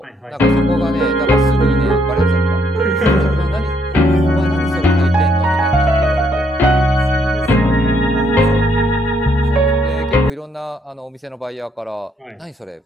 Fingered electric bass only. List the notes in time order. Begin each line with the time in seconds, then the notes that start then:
0.41 A#1
1.29 C2
2.18 F2
3.06 C#2
3.96 D#2
4.84 F2
5.73 C#2
6.62 C2
7.49 A#1
8.37 G#1
9.26 C#2
10.14 C2